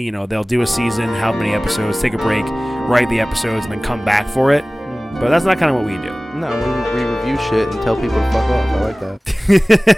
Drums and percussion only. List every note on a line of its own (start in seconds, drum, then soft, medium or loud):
6.61 open hi-hat soft
6.98 closed hi-hat soft
7.21 open hi-hat soft
7.35 open hi-hat soft
7.71 closed hi-hat soft
7.95 open hi-hat soft
8.09 open hi-hat soft
8.32 snare medium
8.32 ride medium
8.69 open hi-hat soft
8.82 open hi-hat soft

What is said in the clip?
You know, they'll do a season, how many episodes, take a break, write the episodes, and then come back for it. Hmm. But that's not kind of what we do. No, we, we review shit and tell people to fuck off. I like that.